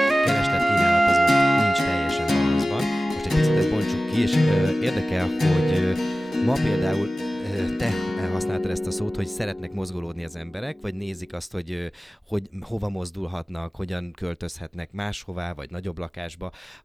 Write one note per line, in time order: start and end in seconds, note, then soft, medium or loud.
0.00 0.11 C#5 loud
0.07 0.27 C#4 soft
0.07 0.27 F4 soft
0.07 0.27 G#4 medium
0.07 0.28 D#5 medium
0.27 0.58 C#3 medium
0.27 0.58 G#3 medium
0.27 0.59 C#4 medium
0.27 0.59 F4 medium
0.27 0.58 G#4 medium
0.27 2.76 F5 medium
0.59 0.77 C#4 soft
0.59 0.78 F4 soft
0.59 0.78 G#4 medium
0.77 1.08 G#3 medium
0.77 1.09 C#4 medium
0.77 1.08 F4 medium
0.77 1.07 G#4 medium
1.08 1.27 C#4 soft
1.08 1.27 F4 medium
1.08 1.28 G#4 medium
1.27 1.59 C#3 medium
1.27 1.59 G#3 loud
1.27 1.59 C#4 loud
1.27 1.59 F4 loud
1.27 1.57 G#4 loud
1.58 1.78 C#4 medium
1.58 1.79 F4 medium
1.58 1.78 G#4 medium
1.78 2.09 G#3 medium
1.78 2.10 C#4 medium
1.78 2.09 F4 medium
1.78 2.08 G#4 medium
2.09 2.28 C#4 soft
2.09 2.29 F4 medium
2.09 2.29 G#4 medium
2.28 2.60 C#3 medium
2.28 2.60 G#3 medium
2.28 2.60 C#4 medium
2.28 2.61 F4 medium
2.28 2.59 G#4 medium
2.60 2.80 C#4 soft
2.60 2.80 F4 medium
2.60 2.80 G#4 medium
2.79 3.11 G#3 medium
2.79 3.11 C#4 medium
2.79 3.11 F4 medium
2.79 3.09 G#4 medium
3.10 3.31 C#4 soft
3.10 3.31 F4 medium
3.10 3.30 G#4 medium
3.30 3.61 B2 medium
3.30 3.61 D#3 medium
3.30 3.62 F#3 medium
3.30 3.62 B3 medium
3.30 3.61 D#4 medium
3.30 3.60 A#4 medium
3.61 3.80 F#3 soft
3.61 3.81 B3 soft
3.61 3.81 D#4 soft
3.61 3.81 A#4 soft
3.81 4.13 F#3 medium
3.81 4.13 B3 medium
3.81 4.13 D#4 medium
3.81 4.11 A#4 medium
4.13 4.32 F#3 soft
4.13 4.32 B3 soft
4.13 4.32 D#4 medium
4.13 4.33 A#4 medium
4.32 4.64 B2 medium
4.32 4.65 D#3 medium
4.32 4.65 F#3 medium
4.32 4.65 B3 medium
4.32 4.65 D#4 medium
4.32 4.64 A#4 medium
4.65 4.85 F#3 soft
4.65 4.86 B3 soft
4.65 4.86 D#4 soft
4.65 4.85 A#4 soft
4.86 5.19 F#3 medium
4.86 5.20 B3 medium
4.86 5.20 D#4 medium
4.86 5.18 A#4 medium
5.20 5.39 F#3 soft
5.20 5.40 B3 soft
5.20 5.40 D#4 soft
5.20 5.40 A#4 soft
5.39 5.74 B2 medium
5.39 5.74 D#3 medium
5.39 5.74 F#3 medium
5.39 5.75 B3 medium
5.39 5.74 D#4 medium
5.39 5.72 A#4 medium
5.74 5.94 F#3 soft
5.74 5.96 B3 soft
5.74 5.96 D#4 soft
5.74 5.96 A#4 soft
5.95 6.32 F#3 medium
5.95 6.32 B3 medium
5.95 6.31 D#4 medium
5.95 6.31 A#4 medium
6.32 6.55 F#3 soft
6.32 6.55 B3 soft
6.32 6.55 D#4 soft
6.32 6.55 A#4 soft
6.55 6.92 B2 medium
6.55 6.93 D#3 medium
6.55 6.93 F#3 medium
6.55 6.93 B3 medium
6.55 6.92 D#4 medium
6.55 6.92 A#4 medium
6.93 7.16 F#3 soft
6.93 7.17 B3 soft
6.93 7.17 D#4 soft
6.93 7.16 A#4 soft
7.17 7.56 F#3 soft
7.17 7.57 B3 medium
7.17 7.56 D#4 medium
7.17 7.55 A#4 medium
7.56 7.78 F#3 soft
7.56 7.82 B3 soft
7.56 7.82 D#4 soft
7.56 7.81 A#4 soft
7.80 11.30 F#3 medium
7.80 11.33 G#3 medium
7.86 11.36 C#4 medium
7.86 11.38 F#4 medium
7.91 11.41 A#4 medium